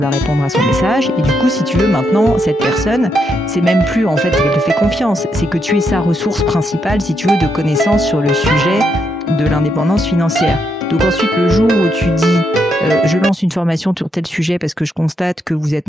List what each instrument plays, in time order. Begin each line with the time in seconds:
Already playing: steel-string acoustic guitar E3 G4
0.02 steel-string acoustic guitar C#4
0.12 steel-string acoustic guitar E4
0.21 steel-string acoustic guitar D3 F#4, kick
0.54 steel-string acoustic guitar C4, resonator guitar played with a steel bar C5
0.72 steel-string acoustic guitar F#3, kick
1.05 steel-string acoustic guitar D4
1.24 steel-string acoustic guitar A2 C4, kick
1.29 resonator guitar played with a steel bar C5
1.56 steel-string acoustic guitar D4
1.74 steel-string acoustic guitar F#3 C4, kick
1.79 resonator guitar played with a steel bar A4
2.08 steel-string acoustic guitar D4
2.25 steel-string acoustic guitar A2 G4, kick
2.59 steel-string acoustic guitar C#4, resonator guitar played with a steel bar A4
2.78 steel-string acoustic guitar E3, kick
3.12 steel-string acoustic guitar E4, resonator guitar played with a steel bar G5
3.29 steel-string acoustic guitar A2 C#4, kick
3.63 steel-string acoustic guitar E4
3.67 resonator guitar played with a steel bar E5
3.81 steel-string acoustic guitar E3 C#4, kick
4.16 steel-string acoustic guitar E4, resonator guitar played with a steel bar C5
4.32 steel-string acoustic guitar E3 G#4, resonator guitar played with a steel bar D5, kick
4.66 steel-string acoustic guitar D4, resonator guitar played with a steel bar E5
4.83 steel-string acoustic guitar B3, kick
5.18 steel-string acoustic guitar G#4
5.35 steel-string acoustic guitar B2 D4, kick
5.68 steel-string acoustic guitar G#4
5.87 steel-string acoustic guitar B3 D4, kick
6.20 steel-string acoustic guitar G#4
6.38 steel-string acoustic guitar E3 G#4, kick
6.72 steel-string acoustic guitar D4
6.90 steel-string acoustic guitar B3, kick
7.23 steel-string acoustic guitar G#4
7.28 resonator guitar played with a steel bar G5
7.41 steel-string acoustic guitar B2 D4, kick
7.75 steel-string acoustic guitar G#4
7.80 resonator guitar played with a steel bar E5
7.92 steel-string acoustic guitar B3 D4, kick
8.26 steel-string acoustic guitar G#4, resonator guitar played with a steel bar C5
8.43 steel-string acoustic guitar A2 E3 C#4 E4 G4, resonator guitar played with a steel bar C5, kick
8.76 steel-string acoustic guitar C#4
8.80 resonator guitar played with a steel bar G5
8.93 steel-string acoustic guitar E3, kick
9.27 steel-string acoustic guitar E4
9.46 steel-string acoustic guitar A2 C#4, kick
9.78 steel-string acoustic guitar E4
9.97 steel-string acoustic guitar E3 C#4, kick
10.30 steel-string acoustic guitar E4
10.35 resonator guitar played with a steel bar G5
10.47 steel-string acoustic guitar A2 G4, kick
10.81 steel-string acoustic guitar C#4
10.99 steel-string acoustic guitar E3, resonator guitar played with a steel bar C5, kick
11.19 resonator guitar played with a steel bar A4
11.32 steel-string acoustic guitar E4
11.50 steel-string acoustic guitar A2 C#4, kick
11.69 resonator guitar played with a steel bar C5
11.84 steel-string acoustic guitar E4
12.01 steel-string acoustic guitar E3 C#4, kick
12.22 resonator guitar played with a steel bar A4
12.34 steel-string acoustic guitar E4
12.54 steel-string acoustic guitar A2 G4, resonator guitar played with a steel bar B4
12.71 resonator guitar played with a steel bar C#5
12.87 steel-string acoustic guitar C#4, resonator guitar played with a steel bar E5
13.04 steel-string acoustic guitar E3
13.24 resonator guitar played with a steel bar C#5